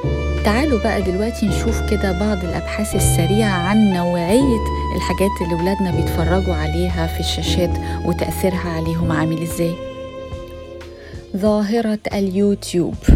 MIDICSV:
0, 0, Header, 1, 3, 480
1, 0, Start_track
1, 0, Key_signature, 0, "minor"
1, 0, Tempo, 966184
1, 23, Time_signature, 6, 3, 24, 8
1, 1943, Tempo, 1008403
1, 3383, Tempo, 1043478
1, 3863, Tempo, 1102941
1, 5303, Tempo, 1065719
1, 5753, End_track
2, 0, Start_track
2, 0, Title_t, "Violin"
2, 0, Program_c, 0, 40
2, 24, Note_on_c, 0, 74, 80
2, 498, Note_on_c, 0, 76, 70
2, 506, Note_off_c, 0, 74, 0
2, 730, Note_on_c, 0, 77, 66
2, 737, Note_off_c, 0, 76, 0
2, 1211, Note_on_c, 0, 76, 60
2, 1218, Note_off_c, 0, 77, 0
2, 1454, Note_off_c, 0, 76, 0
2, 1457, Note_on_c, 0, 79, 79
2, 1942, Note_on_c, 0, 81, 61
2, 1949, Note_off_c, 0, 79, 0
2, 2176, Note_on_c, 0, 83, 64
2, 2183, Note_off_c, 0, 81, 0
2, 2658, Note_on_c, 0, 81, 60
2, 2665, Note_off_c, 0, 83, 0
2, 2889, Note_off_c, 0, 81, 0
2, 2892, Note_on_c, 0, 78, 71
2, 3368, Note_off_c, 0, 78, 0
2, 3381, Note_on_c, 0, 78, 54
2, 3613, Note_off_c, 0, 78, 0
2, 3615, Note_on_c, 0, 80, 55
2, 4094, Note_on_c, 0, 71, 47
2, 4101, Note_off_c, 0, 80, 0
2, 4333, Note_off_c, 0, 71, 0
2, 4335, Note_on_c, 0, 72, 52
2, 5050, Note_off_c, 0, 72, 0
2, 5753, End_track
3, 0, Start_track
3, 0, Title_t, "Grand piano"
3, 0, Program_c, 1, 0
3, 0, Control_c, 1, 64, 127
3, 16, Note_on_c, 1, 38, 48
3, 18, Note_on_c, 1, 65, 36
3, 19, Note_on_c, 1, 69, 35
3, 23, Note_on_c, 1, 71, 37
3, 32, Control_c, 1, 64, 0
3, 113, Control_c, 1, 64, 127
3, 716, Note_off_c, 1, 38, 0
3, 717, Note_off_c, 1, 65, 0
3, 717, Note_off_c, 1, 69, 0
3, 719, Note_off_c, 1, 71, 0
3, 733, Note_on_c, 1, 38, 52
3, 734, Note_on_c, 1, 64, 39
3, 738, Note_on_c, 1, 68, 39
3, 739, Note_on_c, 1, 71, 37
3, 747, Control_c, 1, 64, 0
3, 827, Control_c, 1, 64, 127
3, 1435, Note_off_c, 1, 38, 0
3, 1436, Note_off_c, 1, 64, 0
3, 1438, Note_off_c, 1, 68, 0
3, 1438, Note_off_c, 1, 71, 0
3, 1454, Note_on_c, 1, 36, 49
3, 1454, Note_on_c, 1, 64, 34
3, 1457, Note_on_c, 1, 69, 34
3, 1459, Note_on_c, 1, 72, 34
3, 1468, Control_c, 1, 64, 0
3, 1539, Control_c, 1, 64, 127
3, 2158, Note_off_c, 1, 36, 0
3, 2158, Note_off_c, 1, 64, 0
3, 2159, Note_off_c, 1, 69, 0
3, 2160, Note_off_c, 1, 72, 0
3, 2177, Note_on_c, 1, 38, 48
3, 2177, Note_on_c, 1, 65, 37
3, 2181, Note_on_c, 1, 69, 38
3, 2183, Note_on_c, 1, 71, 36
3, 2186, Control_c, 1, 64, 0
3, 2264, Control_c, 1, 64, 127
3, 2877, Note_off_c, 1, 38, 0
3, 2877, Note_off_c, 1, 65, 0
3, 2879, Note_off_c, 1, 69, 0
3, 2880, Note_off_c, 1, 71, 0
3, 2896, Note_on_c, 1, 39, 44
3, 2896, Note_on_c, 1, 66, 32
3, 2900, Note_on_c, 1, 69, 32
3, 2902, Note_on_c, 1, 71, 32
3, 2904, Control_c, 1, 64, 0
3, 2989, Control_c, 1, 64, 127
3, 3600, Note_off_c, 1, 39, 0
3, 3600, Note_off_c, 1, 66, 0
3, 3602, Note_off_c, 1, 69, 0
3, 3603, Note_off_c, 1, 71, 0
3, 3617, Note_on_c, 1, 62, 32
3, 3618, Note_on_c, 1, 40, 43
3, 3619, Note_on_c, 1, 64, 31
3, 3623, Note_on_c, 1, 71, 32
3, 3627, Control_c, 1, 64, 0
3, 3715, Control_c, 1, 64, 127
3, 4314, Note_on_c, 1, 45, 33
3, 4318, Note_off_c, 1, 40, 0
3, 4318, Note_off_c, 1, 62, 0
3, 4318, Note_off_c, 1, 64, 0
3, 4318, Note_on_c, 1, 60, 28
3, 4321, Note_off_c, 1, 71, 0
3, 4324, Note_on_c, 1, 64, 26
3, 4329, Note_on_c, 1, 72, 28
3, 4343, Control_c, 1, 64, 0
3, 4419, Control_c, 1, 64, 127
3, 5750, Note_off_c, 1, 45, 0
3, 5752, Note_off_c, 1, 60, 0
3, 5753, Note_off_c, 1, 64, 0
3, 5753, Note_off_c, 1, 72, 0
3, 5753, End_track
0, 0, End_of_file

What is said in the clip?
تعالوا بقى دلوقتي نشوف كده بعض الأبحاث السريعة عن نوعية الحاجات اللي ولادنا بيتفرجوا عليها في الشاشات وتأثيرها عليهم عامل إزاي. ظاهرة اليوتيوب